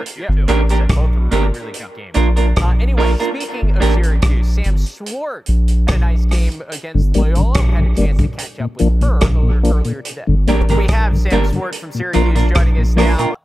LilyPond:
<<
  \new Staff \with { instrumentName = "Clean electric guitar" } { \time 4/4 \key g \minor \tempo 4 = 72 r8 <bes d' g' bes'>16 <bes d' g' bes'>16 r8 <bes d' g' bes'>16 r8. <bes d' f' bes'>16 <bes d' f' bes'>16 r8 <bes d' f' bes'>16 <bes d' f' bes'>16 | r8 <bes d' g' bes'>16 r2. r16 | r1 | r8 <bes d' g' bes'>16 <bes d' g' bes'>16 r8 <bes d' g' bes'>16 r8. <bes d' f' bes'>16 <bes d' f' bes'>16 r8 <bes d' f' bes'>16 <bes d' f' bes'>16 | }
  \new Staff \with { instrumentName = "Tonewheel organ" } { \clef bass \time 4/4 \key g \minor << { r1 | r1 | r8 <g bes d'>8 r8 <g bes d'>8 r8 <f bes d'>8 r8 <f bes d'>8 | r8 <g bes d'>8 r8 <g bes d'>8 r8 <f bes d'>8 r8 <f bes d'>8 | } \\ { r1 | r1 | r16 <g, d>16 r16 <g, d>16 r16 <g, d>16 r16 <g, d>16 r16 bes,16 r16 bes,16 r16 bes,16 r16 bes,16 | r16 <g, d>16 r16 <g, d>16 r16 <g, d>16 r16 <g, d>16 r16 bes,16 r16 bes,16 r16 bes,16 r16 bes,16 | } >> }
  \new Staff \with { instrumentName = "Sub bass" } { \clef bass \time 4/4 \key g \minor r16 g,,16 a,,8 bes,,8 g,,16 r8. bes,,8 bes,,8. r16 | r16 g,,16 a,,8 bes,,8 g,,16 r8. bes,,8 bes,,8. r16 | r16 g,,16 a,,8 bes,,8 g,,16 r8. bes,,8 bes,,8. r16 | r16 g,,16 a,,8 bes,,8 g,,16 r8. bes,,8 bes,,8. r16 | }
  \new DrumStaff \with { instrumentName = "Drums" } \drummode { \time 4/4 hh8 hh16 hh16 <hh bd ss>8 hh16 hh16 hh8 hh16 hh16 <hh bd ss>8 hho16 hh16 | hh8 hh16 hh16 <hh bd ss>8 hh16 hh16 hh8 hh16 hh16 <hh bd ss>8 <hho ss>16 hh16 | hh8 hh16 hh16 <hh bd ss>8 hh16 <hh bd>16 hh8 hh16 hh16 <hh bd ss>8 hh16 hh16 | hh8 hh16 hh16 <hh bd ss>8 hh16 hh16 hh8 hh16 hh16 <hh bd ss>8 <hho ss>16 hh16 | }
>>